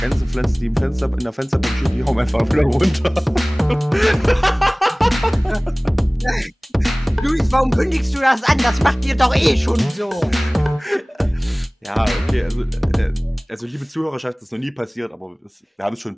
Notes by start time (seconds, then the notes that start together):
Already playing: E1
0.11 E1, kick, closed hi-hat
0.33 F#1, closed hi-hat
0.44 E1, kick
0.55 closed hi-hat
0.77 B1, kick, closed hi-hat
0.99 closed hi-hat
1.20 closed hi-hat
1.42 closed hi-hat
1.53 B1, kick
1.64 snare, clap, closed hi-hat
1.85 B1, kick, closed hi-hat
2.07 closed hi-hat
2.29 closed hi-hat
2.40 D2, kick
2.51 kick, closed hi-hat
2.72 closed hi-hat
2.80 snare, closed hi-hat
2.87 closed hi-hat
2.94 closed hi-hat
3.16 open hi-hat
3.27 D2, kick
3.38 snare, clap, closed hi-hat
3.59 D3, kick, closed hi-hat
3.81 closed hi-hat
3.92 D2, kick
4.03 snare, clap, closed hi-hat, open hi-hat
4.14 D2, kick, closed hi-hat
4.25 E1, kick, closed hi-hat
4.46 B1, closed hi-hat
4.57 E1
4.68 closed hi-hat
4.89 closed hi-hat
5.01 E1, kick
5.11 snare, clap, closed hi-hat
5.22 E2
5.33 E1, kick, closed hi-hat
5.55 closed hi-hat
5.76 closed hi-hat
5.87 D1, kick
5.98 E1, kick, closed hi-hat
6.20 closed hi-hat
6.42 closed hi-hat
6.63 closed hi-hat
6.75 E1, kick
6.85 snare, clap, closed hi-hat
7.07 E1, kick, closed hi-hat
7.18 cross-stick
7.28 F#1, closed hi-hat
7.40 E1, kick
7.50 closed hi-hat
7.72 B1, kick, closed hi-hat
7.94 closed hi-hat
8.16 closed hi-hat
8.37 closed hi-hat
8.48 B1, kick
8.59 snare, clap, closed hi-hat
8.81 B1, kick, closed hi-hat
9.02 closed hi-hat
9.24 closed hi-hat
9.35 B1, kick
9.46 D2, kick, closed hi-hat
9.68 closed hi-hat
9.75 D3, snare, closed hi-hat
9.82 closed hi-hat
9.90 closed hi-hat
10.11 cross-stick, open hi-hat
10.22 D2, kick
10.33 snare, clap, closed hi-hat
10.55 D3, kick, closed hi-hat
10.66 cross-stick
11.20 E1, kick, closed hi-hat
11.42 B1, closed hi-hat
11.53 E1
11.64 closed hi-hat
11.85 closed hi-hat
11.96 E1, kick
12.07 snare, clap, closed hi-hat
12.18 E2
12.29 E1, kick, closed hi-hat
12.50 closed hi-hat
12.72 closed hi-hat
12.83 D1, kick
12.94 E1, kick, closed hi-hat
13.16 closed hi-hat
13.38 closed hi-hat